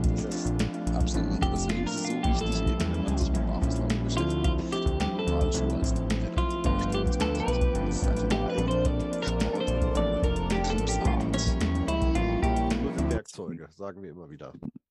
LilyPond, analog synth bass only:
\new Staff \with { instrumentName = "Analog synth bass" } { \clef bass \time 4/4 \key a \phrygian \tempo 4 = 109 bes,,8 r16 bes,,8 r16 bes,,8 a,,8 f,,4 r8 | a,,4 e,8 cis,8 a,,8 bes,,4 d,8~ | d,8 r16 d,8 r16 d,8 c,8 a,,4 r8 | g,,4 d,8 b,,8 g,,8 a,,4 bes,,8~ |
bes,,8 r16 bes,,8 r16 bes,,8 a,,8 f,,4 a,,8 | a,,4 e,8 cis,8 a,,8 bes,,4 d,8 | }